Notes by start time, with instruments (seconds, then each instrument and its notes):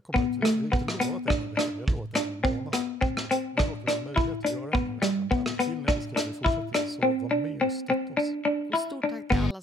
0.14 clean electric guitar B3, kick
0.42 clean electric guitar A3, cross-stick, closed hi-hat
0.72 clean electric guitar B3, kick
0.88 cross-stick
1.00 clean electric guitar B3, closed hi-hat
1.28 clean electric guitar D4, kick, cross-stick
1.57 clean electric guitar D4, cross-stick, closed hi-hat
1.88 kick
2.15 clean electric guitar D4, cross-stick, closed hi-hat
2.44 clean electric guitar C4, kick
2.73 clean electric guitar B3, cross-stick, closed hi-hat
3.01 clean electric guitar C4, kick
3.17 cross-stick
3.31 clean electric guitar C4, closed hi-hat
3.58 clean electric guitar D4, kick, cross-stick
3.88 clean electric guitar D4, cross-stick, closed hi-hat
4.16 clean electric guitar E4, kick
4.45 clean electric guitar D4, closed hi-hat
4.73 clean electric guitar B3, kick
5.02 clean electric guitar G3, cross-stick, closed hi-hat
5.31 clean electric guitar B3, kick
5.46 cross-stick
5.59 clean electric guitar B3, closed hi-hat
5.88 clean electric guitar D4, kick, cross-stick
6.16 clean electric guitar D4, cross-stick, closed hi-hat
6.45 clean electric guitar E4, kick
6.74 clean electric guitar D4, cross-stick, closed hi-hat
7.03 clean electric guitar C4
7.31 clean electric guitar D4
7.61 clean electric guitar C4
7.90 clean electric guitar C4
8.17 clean electric guitar D4
8.45 clean electric guitar D4
8.73 clean electric guitar E4
9.03 clean electric guitar D4
9.30 fingered electric bass G1, clean electric guitar B3, kick, crash